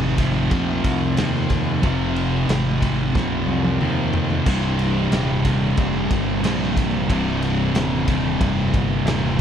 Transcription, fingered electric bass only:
Already playing: G#1
0.51 A#1
0.84 C2
1.18 D#2
1.84 F1
2.49 G#1
3.15 A#1
3.46 C2
3.80 D#2
4.46 C1
5.11 D#1
5.77 F1
6.11 G1
6.43 A#1
7.10 C1
7.74 D#1
8.41 F1
8.74 G1
9.05 D#1

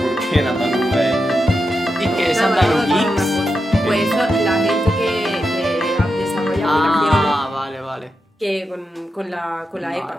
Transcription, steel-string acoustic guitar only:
Already playing: A3 C4 F4 A4
0.16 C4 F4 A4
0.33 C3 G3 C4 E4 G4
0.72 G3 C4 E4 G4
0.92 C3 G3 C4 E4 G4
1.30 C4 E4 G4
1.48 F3 C4 F4 A4
1.86 F3 C4 F4 A4
2.04 F3 C4 F4 A4
2.42 C4 F4 A4
2.60 G2 D3 G3 A#3 D4 A#4
2.98 G3 A#3 D4 A#4
3.16 G2 D3 G3 A#3 D4 A#4
3.55 G3 A#3 D4 A#4
3.71 A2 E3 A3 C4 E4 A4
4.10 A3 C4 E4 A4
4.29 A2 E3 A3 C4 E4 A4
4.67 A3 C4 E4 A4
4.84 F3 C4 F4 A4
5.23 F3 C4 F4 A4
5.42 F3 C4 F4 A4
5.80 C4 F4 A4
5.99 G2 D3 G3 A#3 D4 A#4
6.36 G3 A#3 D4 A#4
6.55 G2 D3 G3 A#3 D4 A#4
6.93 G3 A#3 D4 A#4
7.11 G2 D3 G3 A#3 D4 G4

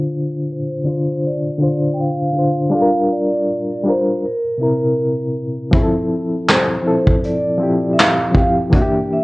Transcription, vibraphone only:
0.52 C5
1.26 D5
1.94 G5
2.00 F5
2.75 F5
3.13 D5
3.88 C5
4.26 A#4
6.50 C5
7.25 D5
7.93 E5
8.00 F5
8.37 F5
8.75 E5
9.13 E5

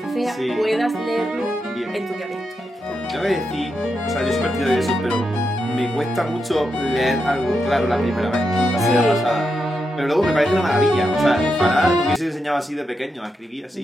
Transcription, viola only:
0.02 F3
0.25 F3
0.49 F3
0.72 F3
0.94 F#3
1.17 F#3
1.40 G#3
1.64 G#3
1.86 F#3
2.11 F#3
2.33 F#3
2.58 F#3
2.81 F#3
2.92 A#3
3.04 F#3
3.15 A#3
3.27 F#3
3.39 A#3
3.50 F#3
3.61 A#3
3.72 G#3
3.83 A#3
3.95 G#3
4.06 A#3
4.18 G#3
4.29 A#3
4.42 G#3
4.53 A#3
4.64 A#3
4.76 D#4
4.88 A#3
4.99 D#4
5.10 B3
5.22 D#4
5.35 B3
5.47 D#4
5.58 A#3
5.70 D#4
5.82 A#3
5.94 D#4
6.05 A#3
6.17 D4
6.29 A#3
6.41 D4
6.52 F#3
6.63 A#3
6.75 F#3
6.86 A#3
6.98 F#3
7.10 A#3
7.20 F#3
7.32 A#3
7.43 G#3
7.55 A#3
7.66 G#3
7.77 A#3
7.90 G#3
8.00 A#3
8.11 G#3
8.23 A#3
8.33 A#3
8.56 B3
8.80 D4
9.27 D#4
10.22 D#4
10.46 F#4
10.68 G#4
10.92 F#4
11.14 D4
11.38 D#4
11.60 F#4
11.82 F4
12.05 D#4

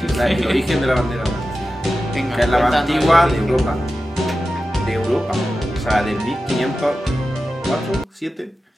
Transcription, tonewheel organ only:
0.08 B3 D4 F4 G4
2.44 B3 D4 F4 G4
4.76 B3 F4 G4 D5
7.08 A#3 E4 G4 C5

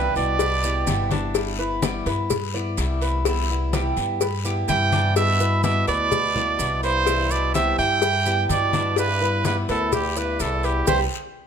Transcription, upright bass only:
0.16 C2
0.87 G1
2.06 G2
2.78 C2
3.97 G2
4.69 G2
5.88 D2
6.59 C2
7.79 G2
8.50 G2
9.69 D2
10.40 C2
10.87 C2

